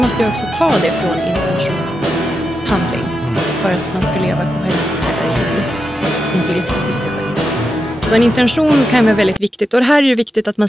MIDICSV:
0, 0, Header, 1, 6, 480
1, 0, Start_track
1, 0, Tempo, 666667
1, 17, Time_signature, 4, 2, 24, 8
1, 6745, End_track
2, 0, Start_track
2, 0, Title_t, "Lead electric guitar"
2, 0, Program_c, 0, 29
2, 21, Note_on_c, 0, 83, 88
2, 136, Note_off_c, 0, 83, 0
2, 146, Note_on_c, 0, 80, 87
2, 271, Note_off_c, 0, 80, 0
2, 271, Note_on_c, 0, 78, 88
2, 381, Note_off_c, 0, 78, 0
2, 385, Note_on_c, 0, 80, 87
2, 497, Note_off_c, 0, 80, 0
2, 506, Note_on_c, 0, 78, 90
2, 596, Note_off_c, 0, 78, 0
2, 598, Note_on_c, 0, 76, 90
2, 722, Note_off_c, 0, 76, 0
2, 725, Note_on_c, 0, 78, 93
2, 847, Note_off_c, 0, 78, 0
2, 847, Note_on_c, 0, 76, 86
2, 968, Note_off_c, 0, 76, 0
2, 978, Note_on_c, 0, 73, 82
2, 1210, Note_off_c, 0, 73, 0
2, 1216, Note_on_c, 0, 64, 107
2, 2628, Note_off_c, 0, 64, 0
2, 3624, Note_on_c, 0, 68, 73
2, 3626, Note_on_c, 0, 76, 77
2, 3848, Note_off_c, 0, 68, 0
2, 3850, Note_on_c, 0, 71, 76
2, 3851, Note_off_c, 0, 76, 0
2, 3854, Note_on_c, 0, 74, 87
2, 4078, Note_off_c, 0, 71, 0
2, 4087, Note_off_c, 0, 74, 0
2, 4094, Note_on_c, 0, 62, 76
2, 4101, Note_on_c, 0, 71, 85
2, 4319, Note_off_c, 0, 62, 0
2, 4324, Note_off_c, 0, 71, 0
2, 4332, Note_on_c, 0, 71, 101
2, 5266, Note_off_c, 0, 71, 0
2, 6745, End_track
3, 0, Start_track
3, 0, Title_t, "Tonewheel organ"
3, 0, Program_c, 1, 16
3, 0, Note_on_c, 1, 59, 84
3, 3, Note_on_c, 1, 68, 95
3, 6, Note_on_c, 1, 64, 75
3, 168, Note_off_c, 1, 59, 0
3, 178, Note_off_c, 1, 68, 0
3, 179, Note_off_c, 1, 64, 0
3, 244, Note_on_c, 1, 59, 60
3, 258, Note_on_c, 1, 64, 60
3, 262, Note_on_c, 1, 68, 61
3, 419, Note_off_c, 1, 59, 0
3, 426, Note_off_c, 1, 64, 0
3, 427, Note_off_c, 1, 68, 0
3, 482, Note_on_c, 1, 59, 65
3, 487, Note_on_c, 1, 64, 69
3, 494, Note_on_c, 1, 68, 81
3, 657, Note_off_c, 1, 59, 0
3, 660, Note_off_c, 1, 64, 0
3, 663, Note_off_c, 1, 68, 0
3, 718, Note_on_c, 1, 64, 56
3, 731, Note_on_c, 1, 59, 69
3, 739, Note_on_c, 1, 68, 76
3, 895, Note_off_c, 1, 64, 0
3, 902, Note_off_c, 1, 59, 0
3, 905, Note_off_c, 1, 68, 0
3, 946, Note_on_c, 1, 55, 94
3, 956, Note_on_c, 1, 62, 76
3, 963, Note_on_c, 1, 67, 93
3, 1129, Note_off_c, 1, 55, 0
3, 1134, Note_off_c, 1, 62, 0
3, 1138, Note_off_c, 1, 67, 0
3, 1212, Note_on_c, 1, 55, 70
3, 1212, Note_on_c, 1, 62, 55
3, 1225, Note_on_c, 1, 67, 69
3, 1382, Note_off_c, 1, 55, 0
3, 1382, Note_off_c, 1, 62, 0
3, 1389, Note_off_c, 1, 67, 0
3, 1454, Note_on_c, 1, 59, 73
3, 1457, Note_on_c, 1, 64, 68
3, 1465, Note_on_c, 1, 68, 81
3, 1623, Note_off_c, 1, 59, 0
3, 1625, Note_off_c, 1, 64, 0
3, 1628, Note_off_c, 1, 68, 0
3, 1684, Note_on_c, 1, 59, 64
3, 1692, Note_on_c, 1, 64, 63
3, 1699, Note_on_c, 1, 68, 68
3, 1858, Note_off_c, 1, 59, 0
3, 1862, Note_off_c, 1, 64, 0
3, 1866, Note_off_c, 1, 68, 0
3, 1927, Note_on_c, 1, 59, 106
3, 1938, Note_on_c, 1, 64, 88
3, 1938, Note_on_c, 1, 68, 118
3, 2100, Note_off_c, 1, 59, 0
3, 2105, Note_off_c, 1, 64, 0
3, 2105, Note_off_c, 1, 68, 0
3, 2168, Note_on_c, 1, 59, 71
3, 2186, Note_on_c, 1, 64, 67
3, 2190, Note_on_c, 1, 68, 81
3, 2340, Note_off_c, 1, 59, 0
3, 2349, Note_off_c, 1, 64, 0
3, 2351, Note_off_c, 1, 68, 0
3, 2423, Note_on_c, 1, 64, 75
3, 2424, Note_on_c, 1, 59, 75
3, 2425, Note_on_c, 1, 71, 91
3, 2588, Note_off_c, 1, 59, 0
3, 2588, Note_off_c, 1, 64, 0
3, 2589, Note_off_c, 1, 71, 0
3, 2661, Note_on_c, 1, 59, 76
3, 2661, Note_on_c, 1, 64, 74
3, 2672, Note_on_c, 1, 68, 89
3, 2827, Note_off_c, 1, 59, 0
3, 2827, Note_off_c, 1, 64, 0
3, 2832, Note_off_c, 1, 68, 0
3, 2890, Note_on_c, 1, 57, 104
3, 2893, Note_on_c, 1, 69, 112
3, 2899, Note_on_c, 1, 62, 89
3, 3062, Note_off_c, 1, 57, 0
3, 3063, Note_off_c, 1, 69, 0
3, 3066, Note_off_c, 1, 62, 0
3, 3127, Note_on_c, 1, 57, 81
3, 3134, Note_on_c, 1, 62, 70
3, 3139, Note_on_c, 1, 69, 85
3, 3300, Note_off_c, 1, 57, 0
3, 3303, Note_off_c, 1, 62, 0
3, 3306, Note_off_c, 1, 69, 0
3, 3385, Note_on_c, 1, 64, 90
3, 3391, Note_on_c, 1, 68, 84
3, 3399, Note_on_c, 1, 71, 94
3, 3549, Note_off_c, 1, 64, 0
3, 3552, Note_off_c, 1, 68, 0
3, 3556, Note_off_c, 1, 71, 0
3, 3629, Note_on_c, 1, 64, 65
3, 3642, Note_on_c, 1, 68, 62
3, 3657, Note_on_c, 1, 71, 75
3, 3791, Note_off_c, 1, 64, 0
3, 3798, Note_off_c, 1, 68, 0
3, 3805, Note_off_c, 1, 71, 0
3, 3875, Note_on_c, 1, 64, 85
3, 3885, Note_on_c, 1, 73, 83
3, 3888, Note_on_c, 1, 68, 78
3, 4034, Note_off_c, 1, 64, 0
3, 4039, Note_off_c, 1, 73, 0
3, 4040, Note_off_c, 1, 68, 0
3, 4113, Note_on_c, 1, 64, 55
3, 4134, Note_on_c, 1, 68, 51
3, 4136, Note_on_c, 1, 71, 68
3, 4273, Note_off_c, 1, 64, 0
3, 4284, Note_off_c, 1, 68, 0
3, 4285, Note_off_c, 1, 71, 0
3, 4348, Note_on_c, 1, 64, 72
3, 4354, Note_on_c, 1, 68, 66
3, 4361, Note_on_c, 1, 71, 74
3, 4510, Note_off_c, 1, 64, 0
3, 4514, Note_off_c, 1, 68, 0
3, 4517, Note_off_c, 1, 71, 0
3, 4588, Note_on_c, 1, 64, 69
3, 4597, Note_on_c, 1, 68, 62
3, 4606, Note_on_c, 1, 71, 75
3, 4751, Note_off_c, 1, 64, 0
3, 4755, Note_off_c, 1, 68, 0
3, 4760, Note_off_c, 1, 71, 0
3, 4813, Note_on_c, 1, 62, 90
3, 4833, Note_on_c, 1, 67, 80
3, 4836, Note_on_c, 1, 74, 93
3, 4983, Note_off_c, 1, 62, 0
3, 4993, Note_off_c, 1, 67, 0
3, 4994, Note_off_c, 1, 74, 0
3, 5067, Note_on_c, 1, 62, 79
3, 5073, Note_on_c, 1, 67, 67
3, 5086, Note_on_c, 1, 74, 90
3, 5230, Note_off_c, 1, 62, 0
3, 5233, Note_off_c, 1, 67, 0
3, 5240, Note_off_c, 1, 74, 0
3, 5290, Note_on_c, 1, 64, 88
3, 5305, Note_on_c, 1, 68, 82
3, 5310, Note_on_c, 1, 71, 101
3, 5462, Note_off_c, 1, 64, 0
3, 5469, Note_off_c, 1, 68, 0
3, 5471, Note_off_c, 1, 71, 0
3, 5533, Note_on_c, 1, 64, 81
3, 5541, Note_on_c, 1, 68, 78
3, 5551, Note_on_c, 1, 71, 84
3, 5703, Note_off_c, 1, 64, 0
3, 5707, Note_off_c, 1, 68, 0
3, 5712, Note_off_c, 1, 71, 0
3, 5790, Note_on_c, 1, 64, 100
3, 5799, Note_on_c, 1, 68, 99
3, 5805, Note_on_c, 1, 73, 122
3, 5951, Note_off_c, 1, 64, 0
3, 5956, Note_off_c, 1, 68, 0
3, 5959, Note_off_c, 1, 73, 0
3, 6002, Note_on_c, 1, 64, 79
3, 6010, Note_on_c, 1, 68, 63
3, 6016, Note_on_c, 1, 71, 83
3, 6178, Note_off_c, 1, 64, 0
3, 6182, Note_off_c, 1, 68, 0
3, 6185, Note_off_c, 1, 71, 0
3, 6259, Note_on_c, 1, 64, 87
3, 6269, Note_on_c, 1, 68, 77
3, 6271, Note_on_c, 1, 73, 85
3, 6426, Note_off_c, 1, 64, 0
3, 6431, Note_off_c, 1, 68, 0
3, 6432, Note_off_c, 1, 73, 0
3, 6497, Note_on_c, 1, 64, 81
3, 6503, Note_on_c, 1, 68, 69
3, 6508, Note_on_c, 1, 71, 85
3, 6665, Note_off_c, 1, 64, 0
3, 6668, Note_off_c, 1, 68, 0
3, 6671, Note_off_c, 1, 71, 0
3, 6712, Note_on_c, 1, 62, 89
3, 6720, Note_on_c, 1, 67, 72
3, 6745, Note_off_c, 1, 62, 0
3, 6745, Note_off_c, 1, 67, 0
3, 6745, End_track
4, 0, Start_track
4, 0, Title_t, "Overdriven electric guitar"
4, 0, Program_c, 2, 29
4, 17, Note_on_c, 2, 40, 74
4, 21, Note_on_c, 2, 47, 106
4, 25, Note_on_c, 2, 52, 84
4, 246, Note_off_c, 2, 40, 0
4, 248, Note_off_c, 2, 47, 0
4, 254, Note_off_c, 2, 52, 0
4, 254, Note_on_c, 2, 40, 62
4, 256, Note_on_c, 2, 47, 63
4, 448, Note_off_c, 2, 40, 0
4, 449, Note_off_c, 2, 47, 0
4, 495, Note_on_c, 2, 50, 75
4, 498, Note_on_c, 2, 57, 91
4, 503, Note_on_c, 2, 62, 83
4, 729, Note_off_c, 2, 50, 0
4, 730, Note_off_c, 2, 57, 0
4, 733, Note_off_c, 2, 62, 0
4, 737, Note_on_c, 2, 40, 70
4, 738, Note_on_c, 2, 47, 66
4, 929, Note_off_c, 2, 40, 0
4, 930, Note_off_c, 2, 47, 0
4, 973, Note_on_c, 2, 43, 78
4, 978, Note_on_c, 2, 50, 83
4, 982, Note_on_c, 2, 55, 85
4, 1445, Note_off_c, 2, 43, 0
4, 1447, Note_off_c, 2, 50, 0
4, 1448, Note_on_c, 2, 40, 83
4, 1450, Note_off_c, 2, 55, 0
4, 1450, Note_on_c, 2, 47, 79
4, 1453, Note_on_c, 2, 52, 89
4, 1672, Note_off_c, 2, 40, 0
4, 1676, Note_off_c, 2, 47, 0
4, 1681, Note_on_c, 2, 40, 64
4, 1685, Note_on_c, 2, 47, 70
4, 1687, Note_off_c, 2, 52, 0
4, 1881, Note_off_c, 2, 40, 0
4, 1883, Note_off_c, 2, 47, 0
4, 1914, Note_on_c, 2, 40, 77
4, 1916, Note_on_c, 2, 47, 81
4, 1921, Note_on_c, 2, 52, 91
4, 2158, Note_off_c, 2, 40, 0
4, 2159, Note_off_c, 2, 47, 0
4, 2162, Note_off_c, 2, 52, 0
4, 2169, Note_on_c, 2, 40, 55
4, 2169, Note_on_c, 2, 47, 60
4, 2365, Note_off_c, 2, 40, 0
4, 2365, Note_off_c, 2, 47, 0
4, 2408, Note_on_c, 2, 50, 74
4, 2411, Note_on_c, 2, 62, 96
4, 2413, Note_on_c, 2, 57, 70
4, 2645, Note_off_c, 2, 50, 0
4, 2647, Note_off_c, 2, 62, 0
4, 2648, Note_off_c, 2, 57, 0
4, 2651, Note_on_c, 2, 40, 61
4, 2653, Note_on_c, 2, 47, 73
4, 2846, Note_off_c, 2, 40, 0
4, 2847, Note_off_c, 2, 47, 0
4, 2889, Note_on_c, 2, 50, 84
4, 2891, Note_on_c, 2, 57, 82
4, 2894, Note_on_c, 2, 62, 95
4, 3366, Note_off_c, 2, 50, 0
4, 3367, Note_off_c, 2, 57, 0
4, 3368, Note_off_c, 2, 62, 0
4, 3374, Note_on_c, 2, 40, 72
4, 3375, Note_on_c, 2, 47, 78
4, 3380, Note_on_c, 2, 52, 90
4, 3608, Note_off_c, 2, 40, 0
4, 3609, Note_off_c, 2, 47, 0
4, 3611, Note_off_c, 2, 52, 0
4, 3621, Note_on_c, 2, 46, 89
4, 3623, Note_on_c, 2, 53, 89
4, 3624, Note_on_c, 2, 58, 89
4, 3852, Note_off_c, 2, 46, 0
4, 3853, Note_off_c, 2, 53, 0
4, 3853, Note_off_c, 2, 58, 0
4, 3860, Note_on_c, 2, 40, 97
4, 3861, Note_on_c, 2, 47, 97
4, 3867, Note_on_c, 2, 52, 97
4, 4087, Note_off_c, 2, 40, 0
4, 4089, Note_off_c, 2, 47, 0
4, 4095, Note_off_c, 2, 52, 0
4, 4096, Note_on_c, 2, 40, 50
4, 4098, Note_on_c, 2, 47, 60
4, 4289, Note_off_c, 2, 40, 0
4, 4289, Note_off_c, 2, 47, 0
4, 4330, Note_on_c, 2, 50, 83
4, 4334, Note_on_c, 2, 57, 88
4, 4337, Note_on_c, 2, 62, 88
4, 4567, Note_off_c, 2, 50, 0
4, 4568, Note_off_c, 2, 57, 0
4, 4570, Note_off_c, 2, 62, 0
4, 4587, Note_on_c, 2, 40, 56
4, 4587, Note_on_c, 2, 47, 70
4, 4774, Note_off_c, 2, 40, 0
4, 4774, Note_off_c, 2, 47, 0
4, 4809, Note_on_c, 2, 43, 86
4, 4815, Note_on_c, 2, 50, 86
4, 4816, Note_on_c, 2, 55, 101
4, 5286, Note_off_c, 2, 43, 0
4, 5289, Note_off_c, 2, 50, 0
4, 5290, Note_off_c, 2, 55, 0
4, 5294, Note_on_c, 2, 47, 81
4, 5296, Note_on_c, 2, 40, 74
4, 5302, Note_on_c, 2, 52, 89
4, 5526, Note_off_c, 2, 47, 0
4, 5527, Note_off_c, 2, 40, 0
4, 5532, Note_off_c, 2, 52, 0
4, 5535, Note_on_c, 2, 47, 61
4, 5536, Note_on_c, 2, 40, 57
4, 5728, Note_off_c, 2, 47, 0
4, 5729, Note_off_c, 2, 40, 0
4, 5777, Note_on_c, 2, 47, 94
4, 5778, Note_on_c, 2, 40, 86
4, 5782, Note_on_c, 2, 52, 106
4, 6006, Note_off_c, 2, 40, 0
4, 6008, Note_off_c, 2, 47, 0
4, 6012, Note_off_c, 2, 52, 0
4, 6015, Note_on_c, 2, 40, 57
4, 6017, Note_on_c, 2, 47, 70
4, 6208, Note_off_c, 2, 40, 0
4, 6209, Note_off_c, 2, 47, 0
4, 6249, Note_on_c, 2, 50, 76
4, 6253, Note_on_c, 2, 57, 81
4, 6258, Note_on_c, 2, 62, 83
4, 6486, Note_off_c, 2, 50, 0
4, 6488, Note_off_c, 2, 57, 0
4, 6491, Note_off_c, 2, 62, 0
4, 6492, Note_on_c, 2, 40, 61
4, 6495, Note_on_c, 2, 47, 66
4, 6687, Note_off_c, 2, 40, 0
4, 6688, Note_off_c, 2, 47, 0
4, 6745, End_track
5, 0, Start_track
5, 0, Title_t, "Fingered electric bass"
5, 0, Program_c, 3, 33
5, 19, Note_on_c, 3, 28, 87
5, 241, Note_off_c, 3, 28, 0
5, 255, Note_on_c, 3, 28, 74
5, 479, Note_off_c, 3, 28, 0
5, 487, Note_on_c, 3, 38, 90
5, 715, Note_off_c, 3, 38, 0
5, 723, Note_on_c, 3, 28, 79
5, 952, Note_off_c, 3, 28, 0
5, 976, Note_on_c, 3, 31, 89
5, 1428, Note_off_c, 3, 31, 0
5, 1450, Note_on_c, 3, 28, 77
5, 1676, Note_off_c, 3, 28, 0
5, 1692, Note_on_c, 3, 28, 77
5, 1918, Note_off_c, 3, 28, 0
5, 1938, Note_on_c, 3, 28, 88
5, 2161, Note_off_c, 3, 28, 0
5, 2169, Note_on_c, 3, 28, 69
5, 2396, Note_off_c, 3, 28, 0
5, 2399, Note_on_c, 3, 38, 85
5, 2631, Note_off_c, 3, 38, 0
5, 2651, Note_on_c, 3, 28, 72
5, 2877, Note_off_c, 3, 28, 0
5, 2894, Note_on_c, 3, 38, 87
5, 3347, Note_off_c, 3, 38, 0
5, 3372, Note_on_c, 3, 28, 82
5, 3597, Note_off_c, 3, 28, 0
5, 3616, Note_on_c, 3, 34, 94
5, 3840, Note_off_c, 3, 34, 0
5, 3857, Note_on_c, 3, 28, 83
5, 4080, Note_off_c, 3, 28, 0
5, 4102, Note_on_c, 3, 28, 70
5, 4323, Note_off_c, 3, 28, 0
5, 4341, Note_on_c, 3, 38, 94
5, 4562, Note_off_c, 3, 38, 0
5, 4580, Note_on_c, 3, 28, 70
5, 4802, Note_off_c, 3, 28, 0
5, 4816, Note_on_c, 3, 31, 86
5, 5268, Note_off_c, 3, 31, 0
5, 5306, Note_on_c, 3, 28, 84
5, 5525, Note_off_c, 3, 28, 0
5, 5547, Note_on_c, 3, 28, 75
5, 5766, Note_off_c, 3, 28, 0
5, 5777, Note_on_c, 3, 28, 95
5, 6000, Note_off_c, 3, 28, 0
5, 6028, Note_on_c, 3, 28, 60
5, 6246, Note_off_c, 3, 28, 0
5, 6271, Note_on_c, 3, 38, 82
5, 6488, Note_off_c, 3, 38, 0
5, 6501, Note_on_c, 3, 28, 69
5, 6722, Note_off_c, 3, 28, 0
5, 6745, End_track
6, 0, Start_track
6, 0, Title_t, "Drums"
6, 20, Note_on_c, 9, 36, 93
6, 23, Note_on_c, 9, 46, 46
6, 92, Note_off_c, 9, 36, 0
6, 95, Note_off_c, 9, 46, 0
6, 497, Note_on_c, 9, 46, 44
6, 503, Note_on_c, 9, 38, 100
6, 569, Note_off_c, 9, 46, 0
6, 575, Note_off_c, 9, 38, 0
6, 976, Note_on_c, 9, 36, 109
6, 982, Note_on_c, 9, 46, 50
6, 1048, Note_off_c, 9, 36, 0
6, 1054, Note_off_c, 9, 46, 0
6, 1453, Note_on_c, 9, 46, 50
6, 1459, Note_on_c, 9, 38, 99
6, 1525, Note_off_c, 9, 46, 0
6, 1531, Note_off_c, 9, 38, 0
6, 1935, Note_on_c, 9, 36, 98
6, 1939, Note_on_c, 9, 46, 48
6, 2007, Note_off_c, 9, 36, 0
6, 2011, Note_off_c, 9, 46, 0
6, 2416, Note_on_c, 9, 46, 49
6, 2422, Note_on_c, 9, 38, 93
6, 2488, Note_off_c, 9, 46, 0
6, 2494, Note_off_c, 9, 38, 0
6, 2664, Note_on_c, 9, 38, 26
6, 2736, Note_off_c, 9, 38, 0
6, 2895, Note_on_c, 9, 36, 113
6, 2895, Note_on_c, 9, 46, 53
6, 2967, Note_off_c, 9, 36, 0
6, 2967, Note_off_c, 9, 46, 0
6, 3375, Note_on_c, 9, 46, 55
6, 3381, Note_on_c, 9, 38, 99
6, 3447, Note_off_c, 9, 46, 0
6, 3453, Note_off_c, 9, 38, 0
6, 3616, Note_on_c, 9, 36, 94
6, 3688, Note_off_c, 9, 36, 0
6, 3857, Note_on_c, 9, 36, 93
6, 3858, Note_on_c, 9, 46, 52
6, 3929, Note_off_c, 9, 36, 0
6, 3930, Note_off_c, 9, 46, 0
6, 4334, Note_on_c, 9, 46, 45
6, 4340, Note_on_c, 9, 38, 95
6, 4406, Note_off_c, 9, 46, 0
6, 4412, Note_off_c, 9, 38, 0
6, 4585, Note_on_c, 9, 38, 26
6, 4657, Note_off_c, 9, 38, 0
6, 4819, Note_on_c, 9, 36, 115
6, 4820, Note_on_c, 9, 46, 50
6, 4891, Note_off_c, 9, 36, 0
6, 4892, Note_off_c, 9, 46, 0
6, 5299, Note_on_c, 9, 46, 49
6, 5305, Note_on_c, 9, 38, 107
6, 5371, Note_off_c, 9, 46, 0
6, 5377, Note_off_c, 9, 38, 0
6, 5779, Note_on_c, 9, 36, 101
6, 5780, Note_on_c, 9, 46, 51
6, 5851, Note_off_c, 9, 36, 0
6, 5852, Note_off_c, 9, 46, 0
6, 6257, Note_on_c, 9, 46, 46
6, 6263, Note_on_c, 9, 38, 92
6, 6329, Note_off_c, 9, 46, 0
6, 6335, Note_off_c, 9, 38, 0
6, 6745, End_track
0, 0, End_of_file